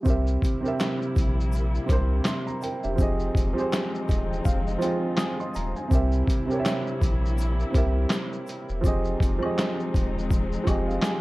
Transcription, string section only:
0.05 2.95 C3 medium
0.05 2.95 G3 medium
0.05 2.95 A#3 medium
0.05 2.95 E4 medium
2.99 5.88 F3 medium
2.99 5.88 G#3 medium
2.99 5.88 C4 medium
2.99 5.88 D#4 medium
5.91 8.81 C3 medium
5.91 8.81 G3 medium
5.91 8.81 A#3 medium
5.91 8.81 E4 medium
8.84 11.21 F3 medium
8.84 11.21 G#3 medium
8.84 11.21 C4 medium
8.84 11.21 D#4 medium

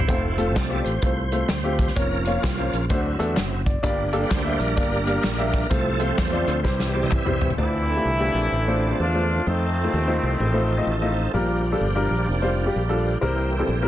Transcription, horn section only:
7.58 8.95 E3 medium
7.58 8.95 A3 medium
7.58 8.95 C4 medium
7.58 8.95 E4 loud
8.99 9.43 F3 medium
8.99 9.43 A3 medium
8.99 9.46 D4 medium
8.99 9.43 F4 medium
9.47 11.13 D#3 medium
9.47 11.13 A3 medium
9.47 11.17 C4 medium

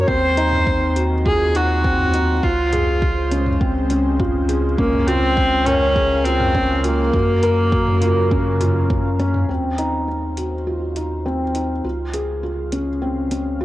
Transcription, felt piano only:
0.00 0.10 C#4 medium
0.00 0.10 A#4 medium
0.08 0.36 C4 medium
0.37 0.65 D#4 medium
0.67 0.95 C4 medium
0.96 1.13 F#4 medium
1.26 1.53 F4 medium
1.55 1.83 D#4 medium
1.85 2.01 C4 medium
2.14 2.31 D#4 medium
2.43 2.71 F4 medium
2.73 3.01 G#4 medium
3.02 3.30 F4 medium
3.31 3.48 C#4 medium
3.61 3.89 C4 medium
3.90 4.18 C#4 medium
4.20 4.48 F4 medium
4.49 4.66 G#4 medium
4.79 5.06 C#4 medium
5.08 5.36 F4 loud
5.37 5.65 C#4 medium
5.67 5.83 A#4 medium
5.96 6.24 G#4 medium
6.25 6.53 F4 medium
6.55 6.72 C#4 medium
6.84 7.01 F4 medium
7.14 7.42 F#4 medium
7.43 7.71 A#4 loud
7.73 8.01 F#4 medium
8.02 8.19 F4 medium
8.31 8.59 C#4 medium
8.61 8.89 F4 medium
8.90 9.18 C#4 medium
9.19 9.47 C#4 loud
9.49 9.77 C4 medium
9.78 10.06 D#4 medium
10.08 10.36 C4 medium
10.37 10.54 F#4 medium
10.67 10.95 F4 medium
10.96 11.24 D#4 medium
11.26 11.42 C4 medium
11.55 11.72 D#4 medium
11.84 12.12 F4 medium
12.14 12.42 G#4 medium
12.43 12.71 F4 medium
12.72 12.89 C#4 medium
13.02 13.30 C4 medium
13.31 13.59 C#4 medium
13.61 13.65 F4 medium

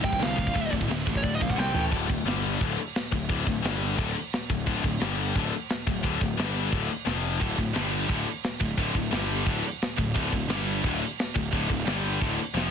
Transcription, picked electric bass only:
0.04 0.17 D1 medium
0.18 0.46 C2 loud
0.55 0.69 D1 loud
0.73 0.86 D1 medium
0.88 1.02 D1 loud
1.07 1.20 A1 loud
1.23 1.37 D1 loud
1.42 1.55 B1 loud
1.56 1.70 C2 medium
1.73 1.87 A1 loud
1.92 2.08 D1 medium
2.09 2.23 D1 medium
2.24 2.57 G1 loud
2.61 2.77 D1 loud
3.13 3.28 D1 medium
3.30 3.46 D1 medium
3.47 3.62 D1 medium
3.63 3.95 G1 loud
3.99 4.14 D1 loud
4.50 4.66 D1 medium
4.67 4.83 D1 medium
4.84 5.00 D1 medium
5.01 5.33 G1 loud
5.35 5.51 D1 loud
5.87 6.03 D1 medium
6.04 6.20 D1 medium
6.21 6.37 D1 medium
6.39 6.70 G1 loud
6.72 6.88 D1 loud
7.07 7.38 F1 loud
7.41 7.57 D1 loud
7.58 7.74 D1 medium
7.76 8.07 G1 loud
8.09 8.25 D1 loud
8.61 8.77 D1 medium
8.77 8.94 D1 medium
8.95 9.11 D1 medium
9.12 9.44 G1 loud
9.46 9.62 D1 loud
9.99 10.14 D1 medium
10.16 10.32 D1 medium
10.33 10.48 D1 medium
10.49 10.81 G1 loud
10.84 11.00 D1 loud
11.36 11.52 D1 medium
11.53 11.69 D1 medium
11.70 11.85 D1 medium
11.86 12.18 G1 loud
12.21 12.37 D1 loud
12.54 12.71 F1 loud

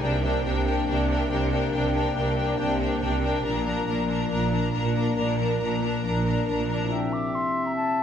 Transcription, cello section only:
0.04 0.41 C3 medium
0.46 0.83 C3 soft
0.89 1.27 C3 medium
1.31 1.69 C3 medium
1.74 2.12 C3 medium
2.16 2.54 C3 soft
2.59 2.97 C3 soft
3.02 3.40 C3 soft
3.45 3.83 A#2 soft
3.88 4.26 A#2 soft
4.31 4.69 A#2 soft
4.74 5.12 A#2 soft
5.19 5.56 A#2 soft
5.62 6.00 A#2 soft
6.05 6.43 A#2 soft
6.49 6.87 A#2 soft

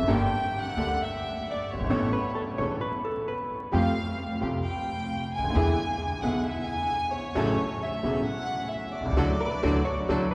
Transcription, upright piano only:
0.03 0.09 F#2 medium
0.07 0.28 G1 medium
0.07 0.28 G2 medium
0.07 0.27 G3 medium
0.07 0.27 A#3 medium
0.07 0.28 D4 medium
0.07 0.28 A4 medium
0.77 0.96 D2 medium
0.77 0.96 D3 soft
0.77 0.96 G3 soft
0.77 0.96 A#3 soft
0.77 0.96 D4 soft
0.77 0.97 A4 soft
1.73 1.79 F#1 soft
1.79 1.85 G1 medium
1.84 1.90 G#1 medium
1.90 2.09 A1 medium
1.90 2.09 A2 medium
1.90 2.09 E3 medium
1.90 2.09 B3 medium
1.90 2.09 C#4 medium
1.90 2.10 A4 medium
2.59 2.78 E1 soft
2.59 2.78 E2 soft
2.59 2.78 E3 soft
2.59 2.78 B3 soft
2.59 2.78 C#4 soft
2.59 2.78 A4 soft
3.72 3.92 F2 medium
3.72 3.92 F3 medium
3.72 3.92 A3 medium
3.72 3.92 C4 medium
3.72 3.92 G4 medium
4.41 4.60 C2 soft
4.41 4.61 C3 soft
4.41 4.60 F3 soft
4.41 4.60 A3 soft
4.41 4.61 C4 soft
4.41 4.61 G4 soft
5.39 5.44 C#2 soft
5.44 5.49 D2 soft
5.50 5.55 D#2 medium
5.56 5.74 E2 medium
5.56 5.74 D3 medium
5.56 5.74 E3 medium
5.56 5.74 G#3 medium
5.56 5.74 B3 medium
5.56 5.75 E4 medium
6.23 6.42 B1 medium
6.23 6.42 B2 medium
6.23 6.42 D3 soft
6.23 6.42 G#3 soft
6.23 6.42 B3 soft
6.23 6.42 E4 soft
7.35 7.55 A1 medium
7.35 7.55 A2 medium
7.35 7.55 C#3 medium
7.35 7.55 F#3 medium
7.35 7.55 A3 medium
7.35 7.55 E4 medium
8.03 8.23 E1 medium
8.03 8.23 E2 medium
8.03 8.23 C#3 soft
8.03 8.23 F#3 soft
8.03 8.23 A3 soft
8.03 8.23 E4 soft
9.01 9.06 B1 soft
9.06 9.12 C2 medium
9.11 9.17 C#2 medium
9.17 9.32 A2 medium
9.17 9.32 D3 medium
9.17 9.32 F#3 medium
9.63 9.78 A2 medium
9.63 9.78 D3 medium
9.63 9.78 F#3 medium
10.09 10.24 A2 medium
10.09 10.24 D3 medium
10.09 10.24 F#3 medium

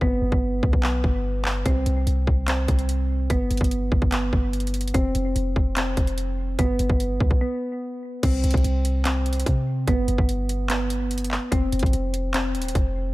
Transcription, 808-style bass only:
0.01 0.21 G1 loud
0.22 0.32 G1 loud
0.32 0.62 G1 loud
0.63 0.72 D2 loud
0.73 1.03 B1 loud
1.04 1.63 G1 loud
1.66 1.85 C2 loud
1.86 2.06 C2 loud
2.07 2.26 C2 loud
2.27 2.67 C2 loud
2.68 3.28 C2 loud
3.30 3.50 G1 loud
3.51 3.60 G1 loud
3.61 3.90 G1 loud
3.92 4.01 G1 loud
4.02 4.31 G1 loud
4.33 4.92 G1 loud
4.94 5.14 F1 loud
5.15 5.35 F1 loud
5.36 5.55 F1 loud
5.56 5.96 F1 loud
5.97 6.56 F1 loud
6.59 6.78 G1 loud
6.79 6.89 G1 loud
6.90 7.19 G1 loud
7.20 7.30 D2 loud
7.31 7.40 B1 loud
8.23 8.43 C2 loud
8.44 8.53 C2 loud
8.54 8.64 C2 loud
8.64 9.43 C2 loud
9.46 9.86 C3 loud
9.87 10.07 G1 loud
10.08 10.18 G1 loud
10.18 11.38 G1 loud
11.52 11.72 F1 loud
11.72 11.82 F1 loud
11.83 11.93 G#1 loud
11.93 12.56 F1 loud
12.55 12.74 D#1 loud
12.75 13.13 F1 loud

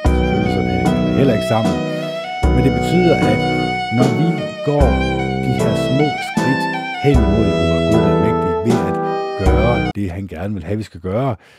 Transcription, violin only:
0.07 0.47 G5 medium
0.46 0.88 F#5 medium
0.87 1.24 E5 medium
1.24 1.65 E5 medium
1.63 2.03 D#5 medium
2.02 2.25 E5 medium
2.24 4.40 F#5 medium
4.38 4.78 D#5 medium
4.81 5.21 G5 loud
5.19 5.60 F#5 medium
5.58 6.01 E5 medium
6.00 6.19 F#5 medium
6.18 6.28 F#5 medium
6.18 6.23 G5 medium
6.27 6.36 G5 medium
6.37 6.75 A5 medium
6.74 6.96 G5 medium
6.95 7.12 F#5 medium
7.13 8.64 E5 loud
9.06 9.47 D#5 medium
9.46 9.87 G5 medium
9.86 9.91 F#5 medium

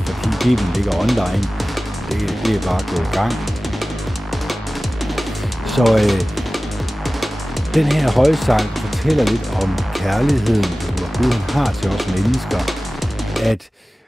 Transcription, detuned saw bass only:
0.07 0.56 G#1 loud
0.58 0.73 G#1 loud
0.75 1.25 G#1 medium
1.26 1.59 G#1 loud
1.60 2.10 G#1 loud
2.11 2.61 G#1 medium
2.62 2.95 G#1 loud
2.96 3.46 G#1 loud
3.47 3.97 G#1 loud
3.99 4.31 G#1 loud
4.33 4.82 G#1 loud
4.84 5.34 G#1 loud
5.35 5.51 G#1 loud
5.52 5.85 D#1 loud
5.86 6.19 B1 medium
6.20 6.70 G#1 loud
6.71 7.04 G#1 loud
7.05 7.55 G#1 loud
7.57 8.06 G#1 loud
8.08 8.40 G#1 loud
8.42 8.92 G#1 loud
8.93 9.43 G#1 loud
9.44 9.77 G#1 loud
9.78 10.28 G#1 loud
10.29 10.79 G#1 loud
10.80 10.96 F#1 loud
10.97 11.47 G#1 loud
11.49 11.64 G#1 loud
11.66 12.15 G#1 medium
12.17 12.50 G#1 loud
12.51 13.01 G#1 loud
13.02 13.52 G#1 loud

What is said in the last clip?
fordi Bibelen ligger online. Det, det er bare gået i gang. Så øh, den her højsang fortæller lidt om kærligheden, Jehova Gud han har til os mennesker, at